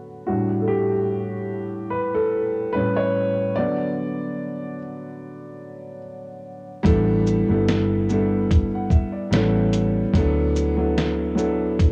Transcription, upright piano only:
0.00 0.24 D3 soft
0.00 0.24 F#3 soft
0.00 0.24 B3 medium
0.27 1.47 A2 medium
0.27 1.47 G3 soft
0.27 1.47 D4 medium
0.27 0.63 F#4 medium
0.62 0.68 A4 medium
0.68 1.95 G4 medium
1.90 2.15 B4 medium
2.14 2.75 A4 medium
2.73 3.31 A2 soft
2.73 3.31 G3 soft
2.73 3.31 C#4 medium
2.73 2.97 B4 medium
2.96 3.51 C#5 medium
3.56 4.76 D3 medium
3.56 4.76 F#3 soft
3.56 4.76 B3 medium
3.56 5.98 D5 loud
6.83 7.24 G3 loud
6.83 7.25 B3 medium
6.83 7.25 D4 loud
6.83 7.26 E4 loud
6.83 7.26 A4 loud
7.49 7.89 G3 medium
7.49 7.90 B3 medium
7.49 7.90 D4 medium
7.49 7.91 E4 medium
7.49 7.91 A4 medium
8.09 8.64 G3 medium
8.09 8.65 B3 medium
8.09 8.65 D4 medium
8.09 8.66 E4 medium
8.09 8.66 A4 medium
8.75 8.91 F#5 medium
8.91 9.13 E5 medium
9.12 9.52 D5 medium
9.31 9.99 G3 medium
9.31 10.00 B3 medium
9.31 10.00 C#4 medium
9.31 10.00 E4 medium
9.31 10.01 A4 loud
10.14 10.54 F#3 loud
10.14 10.55 B3 loud
10.14 10.55 D4 loud
10.14 10.56 E4 medium
10.14 10.56 A4 loud
10.77 11.18 F#3 medium
10.77 11.18 B3 medium
10.77 11.19 D4 medium
10.77 11.19 E4 medium
10.77 11.19 A4 medium
11.35 11.92 F#3 medium
11.35 11.92 B3 medium
11.35 11.92 D4 medium
11.35 11.92 E4 medium
11.35 11.92 A4 medium

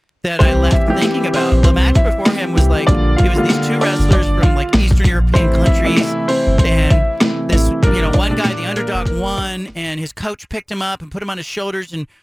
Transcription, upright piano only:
0.39 0.68 C4 medium
0.39 0.67 C5 loud
0.72 1.30 E4 medium
0.72 1.30 E5 medium
1.36 1.63 C4 medium
1.36 1.62 C5 medium
1.64 1.92 C4 medium
1.64 1.92 C5 medium
1.96 2.24 E4 medium
1.96 2.23 E5 medium
2.87 3.15 D4 medium
2.87 3.15 D5 loud
3.16 3.76 F4 medium
3.16 3.76 F5 medium
3.81 4.09 D4 medium
3.81 4.09 D5 medium
4.13 4.40 D4 medium
4.13 4.40 D5 loud
4.42 4.70 F4 medium
4.42 4.70 F5 medium
5.34 5.63 C4 medium
5.34 5.62 C5 loud
5.65 6.24 E4 medium
5.65 6.24 E5 medium
6.28 6.56 C4 medium
6.28 6.56 C5 loud
6.59 6.87 C4 medium
6.59 6.87 C5 medium
6.91 7.19 E4 medium
6.91 7.18 E5 medium
7.83 8.11 A#3 medium
7.83 8.11 A#4 loud
8.14 8.72 D4 medium
8.14 8.72 D5 medium
8.76 9.04 A#3 medium
8.76 9.04 A#4 loud
9.07 9.35 A#3 medium
9.07 9.34 A#4 medium
9.37 9.66 D4 medium
9.37 9.65 D5 medium

